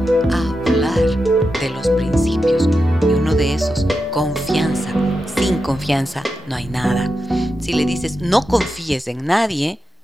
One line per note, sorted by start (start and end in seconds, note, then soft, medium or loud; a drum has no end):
0.00 2.11 C3 medium
0.00 2.11 G3 medium
0.00 0.20 B3 medium
0.00 0.20 C4 medium
0.00 0.20 E4 loud
0.00 4.45 E4 medium
0.00 2.11 B4 medium
0.07 0.20 B4 medium
0.07 closed hi-hat medium
0.24 0.50 C2 loud
0.24 0.36 B3 medium
0.24 0.36 C4 medium
0.24 0.37 E4 medium
0.24 kick medium
0.37 closed hi-hat medium
0.66 0.81 D2 loud
0.66 0.82 B3 medium
0.66 0.82 C4 medium
0.66 0.82 E4 medium
0.66 0.79 A4 medium
0.66 snare loud
0.66 closed hi-hat medium
0.96 1.22 C2 loud
0.96 1.08 B4 medium
0.96 kick loud
0.96 closed hi-hat medium
1.25 1.37 A4 medium
1.25 closed hi-hat medium
1.42 kick loud
1.55 snare loud
1.55 closed hi-hat medium
1.84 2.10 B1 medium
1.84 1.96 B4 medium
1.84 closed hi-hat soft
2.13 2.40 D2 loud
2.13 4.46 D3 medium
2.13 2.55 F#3 medium
2.13 4.47 A3 medium
2.13 2.55 D4 medium
2.13 2.55 E4 loud
2.13 4.46 F#4 medium
2.13 kick loud
2.13 closed hi-hat medium
2.43 2.55 B4 medium
2.43 closed hi-hat medium
2.59 2.97 E2 medium
2.59 2.72 F#3 medium
2.59 2.72 D4 medium
2.59 2.72 E4 medium
2.72 closed hi-hat medium
3.01 3.28 D2 loud
3.01 3.17 F#3 medium
3.01 3.17 D4 medium
3.01 3.18 E4 medium
3.01 3.14 A4 medium
3.01 closed hi-hat medium
3.31 3.72 D2 loud
3.31 3.43 A4 medium
3.31 kick loud
3.31 closed hi-hat medium
3.61 3.73 D5 medium
3.61 closed hi-hat medium
3.77 3.89 F#2 medium
3.77 kick loud
3.90 4.33 D5 medium
3.90 cross-stick loud
3.90 snare loud
3.90 closed hi-hat medium
4.19 4.45 F#1 loud
4.19 closed hi-hat medium
4.36 snare medium
4.49 4.75 G1 loud
4.49 4.91 G3 medium
4.49 4.91 B3 medium
4.49 4.91 F#4 loud
4.49 downlifter medium
4.94 5.21 G1 medium
4.94 5.07 G3 medium
4.94 5.07 B3 medium
4.94 5.07 F#4 medium
5.37 5.52 B1 loud
5.37 5.53 G3 medium
5.37 5.53 B3 medium
5.37 5.53 F#4 medium
5.37 snare loud
5.66 5.93 G1 loud
6.25 snare loud
6.55 6.81 F#1 medium
6.84 7.10 G1 loud
6.84 7.26 G3 medium
6.84 7.26 B3 medium
6.84 7.26 F#4 loud
7.30 7.67 A1 loud
7.30 7.42 G3 medium
7.30 7.42 B3 medium
7.30 7.43 F#4 medium
7.72 7.98 G1 medium
7.72 7.88 G3 medium
7.72 7.88 B3 medium
7.72 7.88 F#4 medium
8.02 8.42 G1 loud
8.48 8.59 B1 loud
8.61 snare loud
8.90 8.94 B1 medium